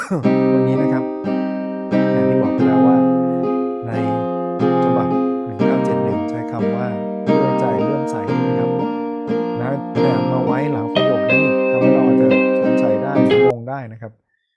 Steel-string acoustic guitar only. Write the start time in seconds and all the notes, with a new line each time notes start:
0.23 C3 G3 C4 D#4 G4
0.75 C4 D#4 G4
1.24 G3 C4 D#4 G4
1.91 C3 G3 C4 D#4 G4
2.43 C4 D#4 G4
2.58 C3 F3 C4 F4 G#4
3.43 C4 F4 G#4
3.92 F3 C4 F4 G#4
4.59 C3 F3 C4 F4 G#4
5.11 C4 F4 G#4
5.59 C3 G3 A#3 D#4 A#4
6.10 A#3 D#4 A#4
6.59 G3 A#3 D#4 A#4
7.26 C3 G3 A#3 D#4 A#4
7.79 A#3 D#4 A#4
8.27 C3 F3 A#3 D4 A#4
8.79 A#3 D4 A#4
9.27 F3 A#3 D4 A#4
9.95 C3 F3 A#3 D4 A#4
10.47 A#3 D4 A#4
10.95 G3 C4 D#4 G4
11.29 G3 C4 D#4 G4
11.81 C3 G3 C4 D#4 G4
12.29 G3 C4 D#4 G4
12.62 G3 C4 D#4 G4
13.15 C3 G3 C4 D#4 G4
13.30 C3 F3 C4 F4 G#4